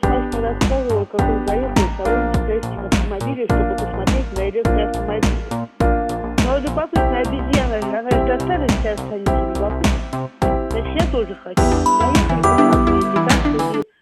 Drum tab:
CC |--------|--------|--------|--------|
HH |xxxxxxxx|xxxxxxxx|xxxxxxxx|xxxxxxxx|
CP |--------|--------|--------|--------|
SD |--o---o-|--o---o-|--o---o-|--o---o-|
BD |o-o-o-o-|o-o-o-o-|o-o-o-o-|o-o-o-o-|

CC |--------|x-------|
HH |xxxxxx--|xxxxxxxo|
CP |--------|------x-|
SD |--o---o-|--o---o-|
BD |o-o-o-o-|o-o-o-o-|